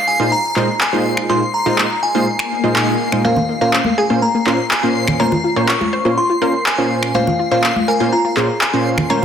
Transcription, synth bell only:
0.08 0.33 G#5 medium
0.32 0.82 A#5 medium
0.81 1.26 G#5 medium
1.30 1.52 C6 loud
1.54 1.99 A#5 medium
2.03 2.75 G#5 loud
2.76 3.26 G#5 medium
3.25 3.59 F5 medium
3.61 3.99 F5 medium
3.98 4.23 G#5 medium
4.22 4.72 A#5 medium
4.71 5.21 G#5 medium
5.20 5.70 A#5 medium
5.69 6.19 C#6 loud
6.18 6.63 C6 medium
6.66 7.16 G#5 medium
7.15 7.50 F5 medium
7.52 7.89 F5 medium
7.88 8.13 G#5 medium
8.13 8.58 A#5 medium
8.61 9.11 G#5 medium
9.10 9.24 A#5 loud

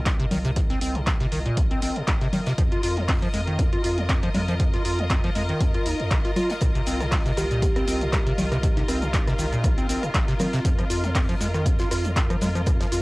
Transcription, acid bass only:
0.06 0.11 G3 medium
0.20 0.26 C3 loud
0.31 0.39 D#3 medium
0.45 0.51 C3 loud
0.56 0.61 C3 medium
0.70 0.80 C4 medium
0.82 0.97 C4 medium
0.95 1.02 C3 medium
1.07 1.11 G3 medium
1.21 1.27 C3 loud
1.32 1.40 D#3 medium
1.46 1.59 A#2 medium
1.57 1.62 C4 medium
1.71 1.80 C4 medium
1.82 1.98 C4 medium
1.96 2.03 C3 medium
2.08 2.12 G3 medium
2.21 2.28 C3 loud
2.33 2.40 D#3 medium
2.47 2.53 C3 loud
2.58 2.63 F3 medium
2.72 2.81 F4 medium
2.83 2.98 F4 medium
2.97 3.03 F3 medium
3.09 3.13 C4 medium
3.22 3.29 F3 loud
3.33 3.41 G#3 medium
3.47 3.60 D#3 medium
3.59 3.63 F4 medium
3.73 3.82 F4 medium
3.84 3.99 F4 medium
3.98 4.04 F3 medium
4.09 4.14 C4 medium
4.23 4.29 F3 loud
4.35 4.42 G#3 medium
4.48 4.55 F3 loud
4.60 4.64 F3 medium
4.74 4.83 F4 medium
4.85 5.00 F4 medium
4.99 5.05 F3 medium
5.10 5.15 C4 medium
5.24 5.30 F3 loud
5.36 5.43 G#3 medium
5.49 5.62 D#3 medium
5.61 5.65 F4 medium
5.75 5.87 F4 medium
5.86 6.01 D#4 medium
6.00 6.13 F2 medium
6.11 6.16 F3 loud
6.25 6.31 F4 medium
6.36 6.52 F4 medium
6.50 6.54 F3 loud
6.62 6.66 C3 medium
6.75 6.82 C3 medium
6.87 7.02 C4 medium
7.01 7.07 C3 medium
7.12 7.17 G3 medium
7.26 7.32 C3 loud
7.37 7.45 D#3 medium
7.51 7.64 A#2 medium
7.63 7.67 C4 medium
7.76 7.86 C4 medium
7.88 8.03 C4 medium
8.01 8.08 C3 medium
8.13 8.17 G3 medium
8.27 8.33 C3 loud
8.38 8.46 D#3 medium
8.52 8.58 C3 loud
8.63 8.68 C3 medium
8.77 8.83 C3 medium
8.88 9.04 C4 medium
9.02 9.08 C3 medium
9.14 9.18 G3 medium
9.27 9.34 C3 loud
9.39 9.46 D#3 medium
9.52 9.65 A#2 medium
9.64 9.68 C4 medium
9.78 9.87 C4 medium
9.89 10.04 C4 medium
10.03 10.09 C3 medium
10.14 10.19 G3 medium
10.28 10.34 C3 loud
10.40 10.47 D#3 medium
10.53 10.60 C3 loud
10.65 10.69 F3 medium
10.79 10.85 F3 medium
10.90 11.05 F4 medium
11.04 11.10 F3 medium
11.15 11.20 C4 medium
11.29 11.35 F3 loud
11.41 11.48 G#3 medium
11.54 11.67 D#3 medium
11.66 11.70 F4 medium
11.80 11.89 F4 medium
11.91 12.06 F4 medium
12.05 12.11 F3 medium
12.16 12.21 C4 medium
12.30 12.36 F3 loud
12.42 12.49 G#3 medium
12.55 12.61 F3 loud
12.67 12.71 F3 medium
12.81 12.87 F3 medium
12.92 13.01 F4 medium

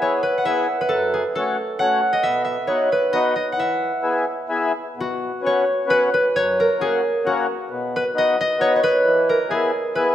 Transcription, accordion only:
0.00 0.21 B3 medium
0.00 0.22 E4 soft
0.00 0.21 G#4 medium
0.45 0.67 B3 medium
0.45 0.67 E4 medium
0.45 0.67 G#4 medium
0.90 1.24 F#2 medium
1.35 1.56 A3 medium
1.35 1.57 C#4 medium
1.35 1.57 F#4 medium
1.80 2.01 A3 medium
1.80 2.01 C#4 medium
1.80 2.02 F#4 medium
2.24 2.58 B2 medium
2.67 2.89 B3 medium
2.67 2.89 D#4 medium
2.67 2.90 F#4 medium
3.12 3.34 B3 medium
3.12 3.34 D#4 medium
3.12 3.35 F#4 medium
3.57 3.92 E3 medium
4.03 4.25 B3 medium
4.03 4.25 E4 medium
4.03 4.25 G#4 medium
4.49 4.72 B3 medium
4.49 4.72 E4 medium
4.49 4.73 G#4 medium
4.97 5.32 B2 medium
5.42 5.64 B3 medium
5.42 5.64 C#4 medium
5.42 5.65 F#4 medium
5.87 6.09 B3 medium
5.87 6.10 C#4 medium
5.87 6.10 F#4 medium
6.34 6.69 F#2 medium
6.79 7.01 A#3 medium
6.79 7.01 C#4 medium
6.79 7.01 F#4 medium
7.24 7.46 A#3 medium
7.24 7.46 C#4 medium
7.24 7.47 F#4 medium
7.70 8.04 B2 medium
8.14 8.36 B3 medium
8.14 8.36 D#4 medium
8.14 8.37 F#4 medium
8.59 8.80 B3 medium
8.59 8.81 D#4 medium
8.59 8.81 F#4 medium
9.05 9.39 E3 medium
9.49 9.71 B3 medium
9.49 9.71 E4 medium
9.49 9.71 G#4 medium
9.96 10.14 B3 medium
9.96 10.14 E4 medium
9.96 10.14 G#4 medium

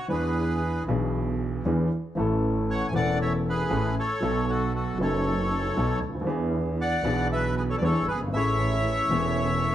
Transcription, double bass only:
0.10 0.83 E2 medium
0.88 1.61 B1 medium
1.64 1.86 E2 loud
2.17 2.90 A1 loud
2.93 3.67 E1 medium
3.70 3.92 A1 loud
4.21 4.95 B1 medium
4.98 5.72 F#1 medium
5.77 5.98 B1 loud
6.02 6.26 D2 medium
6.27 7.00 E2 medium
7.04 7.77 B1 medium
7.81 8.03 E2 loud
8.07 8.32 G1 medium
8.32 9.06 A1 loud
9.09 9.75 E1 medium

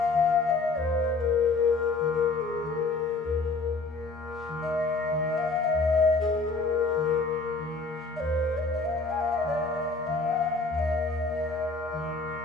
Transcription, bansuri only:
0.00 0.51 F5 medium
0.50 0.78 D#5 medium
0.77 1.22 C5 medium
1.21 2.13 A#4 medium
2.13 2.43 A#4 medium
2.41 2.68 G#4 medium
2.67 3.70 A#4 medium
4.62 5.39 D#5 medium
5.38 5.66 F5 medium
5.64 6.20 D#5 medium
6.21 6.50 G#4 medium
6.48 7.68 A#4 medium
8.16 8.59 C5 medium
8.16 8.21 D#5 medium
8.58 8.73 D#5 medium
8.73 8.87 D#5 medium
8.85 9.00 F5 medium
8.98 9.12 D#5 medium
9.10 9.22 G#5 medium
9.21 9.35 F5 medium
9.33 9.46 D#5 medium
9.47 9.58 D5 medium
9.58 10.08 D#5 medium
10.07 10.75 F5 medium
10.75 12.07 D#5 medium
10.75 10.80 F5 medium

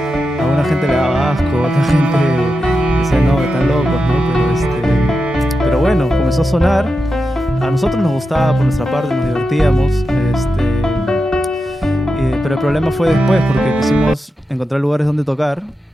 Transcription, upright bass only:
0.14 0.74 E2 medium
0.88 1.09 E2 medium
1.13 1.23 E2 medium
1.38 1.58 E2 loud
1.88 2.48 E2 medium
2.63 2.83 B1 medium
2.88 2.97 B1 medium
3.11 3.31 B1 loud
3.61 4.20 B1 medium
4.34 4.54 B1 medium
4.59 4.69 B1 medium
4.84 5.04 B1 loud
5.34 5.95 B1 medium
6.10 6.51 C2 medium
6.60 6.91 E2 medium
6.97 7.38 A1 medium
7.48 7.68 C3 medium
7.85 8.06 A2 medium
8.35 8.65 C2 loud
8.73 8.93 E2 medium
9.23 9.43 A1 medium
9.59 9.99 G1 loud
10.09 10.39 B1 loud
10.45 10.85 F#1 medium
10.95 11.15 G2 medium
11.32 11.52 E2 medium
11.82 12.12 G1 loud
12.19 12.39 B1 medium
12.69 12.89 F#1 medium
13.06 13.46 C2 medium
13.56 13.86 E2 medium
13.94 14.14 A1 medium

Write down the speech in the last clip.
A una gente le daba asco, otra gente decía, no, que están locos, ¿no? Pero, este, pero bueno, comenzó a sonar. A nosotros nos gustaba por nuestra parte, nos divertíamos. Este, eh, pero el problema fue después, porque quisimos encontrar lugares donde tocar.